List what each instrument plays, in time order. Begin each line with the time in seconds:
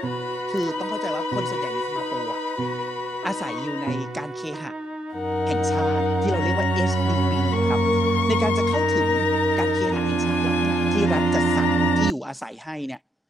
0.03 cello B2, viola F#4, violin B4 B5
0.68 viola D#4
1.32 cello B2, viola F#4
1.96 viola D#4
2.59 cello B2, viola F#4
3.23 viola D#4
3.48 violin C#6
3.58 violin B5
3.67 violin A#5
3.78 violin B5
3.87 cello B2, viola F#4
4.53 viola D#4
5.14 cello F#2, viola D#4, violin A#4 F#5
6.34 viola C#4, violin F#4 A#5
6.94 violin B5
7.53 viola A#3, violin A#4 C#6
8.16 violin A#4
8.73 viola D#4, violin A#5
9.91 cello F2, viola D4, violin F4 G#5
11.09 viola D4, violin A#5